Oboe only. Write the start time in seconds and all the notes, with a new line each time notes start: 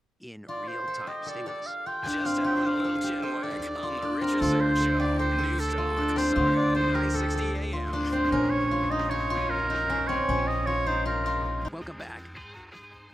0.49 D5
0.67 C5
1.08 D#5
1.28 D5
1.48 D5
1.66 F5
1.87 G5
2.26 F5
2.46 G5
2.66 F5
3.23 C5
3.43 D5
4.21 A#4
4.40 A4
4.61 C5
5.00 D5
5.20 C5
5.59 A4
6.18 C5
6.56 D5
6.75 C5
6.95 A#4
7.15 A4
8.12 C5
8.32 A#4
8.50 C#5
8.90 D#5
9.09 C#5
9.50 A#4
10.07 C#5
10.47 D#5
10.66 C#5
10.87 C5
11.07 A#4